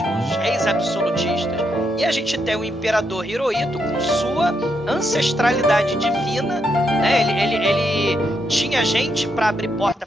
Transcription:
0.04 G2 E5 G5
0.30 C#5 E5
0.45 D5 F5
0.59 E3 A3 C#4 C#5 E5
0.74 D5 F5
0.86 C#5 E5
1.00 A#4 D5
1.14 F2 F3 A3 D4 C5 E5
1.27 D5 F5
1.41 C5 E5
1.58 A#4 D5
1.72 A2 A3 E4 A4 C#5
2.37 E2
2.99 A1
3.54 D1 D2 F5
3.80 F3 A3 D4 E5
3.94 C5
4.08 D1 D2 D5
4.37 F3 A3 D4
4.62 D1 D2 A#4
4.89 F3 A3 D4
5.00 A4
5.12 D1 D2 A#4
5.39 G3 A#3 D4
5.51 C5
5.63 D1 D2 D5
5.91 G3 A#3 D4
6.03 F5
6.14 D1 D2 G5
6.42 G3 A#3 D4
6.64 D1 D2 A5
6.75 F5
6.88 A3 D4 F4 G5
6.99 E5
7.12 D1 D2 F5
7.28 G5
7.41 A3 D4 F4 F5
7.53 E5
7.65 G1 G2 D5
7.94 A#3 D4 G4
8.07 A#4
8.20 A0 A1 A#4
8.49 A3 D4 F4
8.77 A0 A1 A4
9.08 A3 D4 F4
9.36 A0 A1
9.62 A3 C#4 E4
9.87 D1 D2 F5

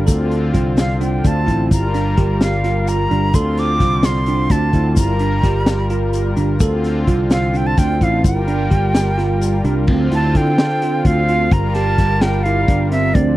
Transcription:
0.06 D2 D3 C4 F4 A4, kick, closed hi-hat, shaker
0.31 closed hi-hat
0.54 C2 F4, kick, closed hi-hat, shaker
0.77 F5, snare, closed hi-hat, shaker
1.01 D4 G5, closed hi-hat, shaker
1.24 D2 D4 A5, kick, closed hi-hat, shaker
1.47 A1 E4, kick, closed hi-hat, shaker
1.70 G1 G3 F4 A#4 A#5, kick, closed hi-hat, shaker
1.94 D4, snare, closed hi-hat, shaker
2.17 G1 G4, kick, closed hi-hat
2.41 F5, snare, closed hi-hat, shaker
2.64 F4, snare, closed hi-hat
2.88 A#5, closed hi-hat, shaker
3.11 G1 D4, closed hi-hat
3.32 D2 D3 C4 F4 A4 C6, kick, closed hi-hat, shaker
3.57 D6, snare, closed hi-hat
3.80 C2 F4, kick, snare, closed hi-hat, shaker
4.03 C6, snare, closed hi-hat, shaker
4.26 D4, closed hi-hat, shaker
4.50 D2 D4 A5, kick, closed hi-hat, shaker
4.73 D2 E4, kick, closed hi-hat, shaker
4.95 G1 G3 F4 A#4 A#5, kick, closed hi-hat, shaker
5.19 D4, closed hi-hat
5.43 G1 G4, kick, snare, closed hi-hat, shaker
5.66 snare, closed hi-hat, shaker
5.90 F4, closed hi-hat, shaker
6.13 closed hi-hat, shaker
6.37 G1 D4, closed hi-hat, shaker
6.59 D2 D3 C4 F4 A4, kick, closed hi-hat, shaker
6.84 snare, closed hi-hat
7.07 C2 F4, kick, closed hi-hat, shaker
7.31 F5, snare, closed hi-hat, shaker
7.54 D4 G5, closed hi-hat, shaker
7.67 A5
7.77 D2 D4 G5, kick, snare, closed hi-hat, shaker
8.01 A1 E4 F5, kick, closed hi-hat, shaker
8.23 G1 G3 F4 A#4 G5, kick, closed hi-hat, shaker
8.48 D4, closed hi-hat
8.71 G1 G4, kick, closed hi-hat
8.95 snare, closed hi-hat, shaker
9.18 F4, snare, closed hi-hat
9.41 closed hi-hat, shaker
9.64 C2 D4, closed hi-hat
9.86 D2 D3 C4 F4, kick, crash
10.11 D2 E4 A5, snare, closed hi-hat
10.35 D3 G5, kick, closed hi-hat
10.58 snare, closed hi-hat
10.82 F4, closed hi-hat
11.05 D2 F5, kick, closed hi-hat
11.28 F4, closed hi-hat
11.49 G1 G3 F4 A#4 A#5, kick, closed hi-hat
11.74 G4 A5, snare, closed hi-hat
11.98 G1, kick, snare, closed hi-hat
12.21 F4 G5, snare, closed hi-hat
12.44 E4 F5, closed hi-hat
12.68 G1 D4, kick, closed hi-hat
12.91 C4 E5, snare, closed hi-hat
13.14 D2 D3 F3 C4 D5, kick, closed hi-hat

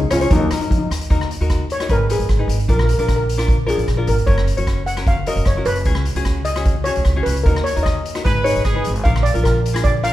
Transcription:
Already playing: G#3 D#4
0.11 C#2 C#4 F4 G#4 C#5, cross-stick, closed hi-hat
0.21 F4 G#4 C#5, closed hi-hat
0.30 D#2 F#3 D#4 F#4 A#4, kick, closed hi-hat
0.41 D#4
0.48 F#2 D#4 F#4, cross-stick, closed hi-hat
0.52 D#4 A#4
0.61 D#4, closed hi-hat
0.70 F2 D#4, kick, closed hi-hat
0.78 D#4
0.91 D#2, cross-stick, closed hi-hat
1.01 closed hi-hat
1.10 D#2 D#4 F#4 A#4, kick, closed hi-hat
1.21 cross-stick
1.31 closed hi-hat
1.41 D#2 D#4 F#4 A#4, closed hi-hat
1.50 kick, cross-stick, closed hi-hat
1.70 C#5, closed hi-hat
1.80 D#4 F#4 A#4, cross-stick, closed hi-hat
1.89 G#1 D#4 G#4 A#4 B4, kick, closed hi-hat
2.10 D#4 G#4 B4, closed hi-hat
2.19 G#1, closed hi-hat
2.29 G#1, kick, cross-stick, closed hi-hat
2.39 D#4 G#4 B4
2.48 G#1, closed hi-hat
2.59 closed hi-hat
2.68 A#1 D4 F4 A#4, kick, closed hi-hat
2.77 A#4, cross-stick
2.84 A#4
2.89 closed hi-hat
2.94 A#4
2.98 A#1 D4 F4 A#4, closed hi-hat
3.08 kick, cross-stick, closed hi-hat
3.16 A#4
3.29 closed hi-hat
3.37 D4 F4 A#4, cross-stick, closed hi-hat
3.48 kick, closed hi-hat
3.67 D4 F4 G#4 A#4, closed hi-hat
3.77 A#1, closed hi-hat
3.88 A#1, kick, cross-stick, closed hi-hat
3.97 D4 F4 A#4
4.07 G#1 A#4, closed hi-hat
4.18 closed hi-hat
4.26 F#1 C#4 F#4 A#4 C#5, kick, closed hi-hat
4.38 cross-stick
4.47 closed hi-hat
4.57 F#1 C#4 F#4 C#5, closed hi-hat
4.67 kick, cross-stick, closed hi-hat
4.86 F#5, closed hi-hat
4.96 C#4 F#4 A#4, cross-stick, closed hi-hat
5.07 F5, kick, closed hi-hat
5.26 C#4 F#4 A#4 D#5, closed hi-hat
5.36 F#1, closed hi-hat
5.45 F#1 C#5, kick, cross-stick, closed hi-hat
5.57 C#4 F#4 A#4
5.65 F#1 B4, closed hi-hat
5.75 closed hi-hat
5.85 C#2 C#4 F#4 G#4, kick, closed hi-hat
5.95 cross-stick
6.05 closed hi-hat
6.15 C#2 C#4 F#4 G#4, closed hi-hat
6.25 kick, cross-stick, closed hi-hat
6.45 D#5, closed hi-hat
6.56 C#4 F#4 G#4, cross-stick, closed hi-hat
6.65 kick, closed hi-hat
6.84 C#4 F#4 G#4 C#5, closed hi-hat
6.95 C#2, closed hi-hat
7.05 C#2, kick, cross-stick, closed hi-hat
7.16 C#4 F#4 G#4
7.23 C#2 B4, closed hi-hat
7.36 closed hi-hat
7.43 D#2 D#4 F#4 A#4, kick, closed hi-hat
7.56 cross-stick
7.64 C#5, closed hi-hat
7.76 D#2 D#4 F#4 A#4, closed hi-hat
7.83 D#5, kick, cross-stick, closed hi-hat
8.05 closed hi-hat
8.15 D#4 F#4 A#4, cross-stick, closed hi-hat
8.24 G#1 D#4 G#4 B4, kick, closed hi-hat
8.44 D#4 G#4 C#5, closed hi-hat
8.56 G#1, closed hi-hat
8.65 G#1 G#4, kick, cross-stick, closed hi-hat
8.74 D#4 G#4 B4
8.84 G#1, closed hi-hat
8.96 closed hi-hat
9.04 A#1 D4 F4 A#4 F5, kick, closed hi-hat
9.16 cross-stick
9.23 D5, closed hi-hat
9.34 A#1 D4 F4 A#4, closed hi-hat
9.44 A#4, kick, cross-stick, closed hi-hat
9.66 closed hi-hat
9.73 D4 F4 G#4, cross-stick, closed hi-hat
9.84 D5, kick, closed hi-hat
10.03 D4 F4 A#4 F5, closed hi-hat

